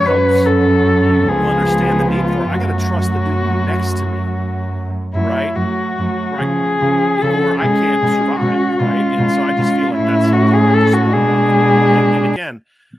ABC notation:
X:1
M:6/8
L:1/16
Q:3/8=48
K:F#m
V:1 name="Cello"
B2 A4 G4 ^E2 | F8- F2 z2 | E2 F4 G4 A2 | G4 F2 ^E6 |
E2 F G A F G6 |]
V:2 name="Cello"
C6 B,6 | A,8- A,3 z | A,2 A,2 A,2 C2 C2 C2 | C2 C2 C2 C2 C2 C2 |
C6 D6 |]
V:3 name="Cello" clef=bass
F,6 ^E,6 | F,8- F,3 z | F,2 F,2 F,2 ^E,2 E,2 E,2 | G,2 G,2 G,2 G,2 G,2 G,2 |
A,6 G,6 |]
V:4 name="Cello" clef=bass
F,,6 C,,6 | F,,8- F,,3 z | F,,2 F,,2 F,,2 C,2 C,2 C,2 | B,,2 B,,2 B,,2 B,,2 B,,2 B,,2 |
A,,6 B,,6 |]